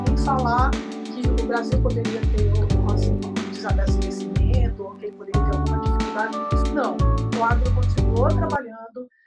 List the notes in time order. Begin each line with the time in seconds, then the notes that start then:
0.06 D2 A3 C#4 D4 F#4 A4, kick, closed hi-hat
0.25 closed hi-hat
0.39 closed hi-hat
0.58 kick, closed hi-hat
0.73 snare, clap, closed hi-hat
0.92 closed hi-hat
1.05 closed hi-hat
1.23 A3 C#4 D4 F#4 A4, kick, closed hi-hat
1.38 closed hi-hat
1.57 closed hi-hat
1.72 A1, kick, closed hi-hat
1.90 closed hi-hat
2.05 snare, clap, closed hi-hat
2.23 kick, closed hi-hat
2.38 F#1, closed hi-hat
2.55 closed hi-hat
2.69 G1 G3 B3 D4 F#4 G4, kick, closed hi-hat
2.89 closed hi-hat
3.03 closed hi-hat
3.22 closed hi-hat
3.36 snare, clap, closed hi-hat
3.55 closed hi-hat
3.69 kick, closed hi-hat
3.87 G3 B3 D4 F#4 G4, kick, closed hi-hat
4.02 closed hi-hat
4.20 closed hi-hat
4.36 F#1, kick, closed hi-hat
4.54 kick, closed hi-hat
5.34 D2 A3 C#4 D4 F#4 A4, kick, closed hi-hat
5.53 closed hi-hat
5.66 A4, closed hi-hat
5.86 kick, closed hi-hat
6.00 snare, clap, closed hi-hat
6.19 closed hi-hat
6.33 D5, closed hi-hat
6.51 A3 C#4 D4 F#4 A4, kick, closed hi-hat
6.65 closed hi-hat
6.84 closed hi-hat
6.99 A1 C#5, kick, closed hi-hat
7.18 closed hi-hat
7.32 snare, clap, closed hi-hat
7.51 kick, closed hi-hat
7.65 F#1, closed hi-hat
7.83 closed hi-hat
7.97 G1 G3 B3 D4 F#4 G4, kick, closed hi-hat
8.16 closed hi-hat
8.30 B4, closed hi-hat
8.50 closed hi-hat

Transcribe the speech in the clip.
em falar que o Brasil poderia ter assim, um desabastecimento ou que ele poderia ter alguma dificuldade nisso. Não, o agro continuou trabalhando.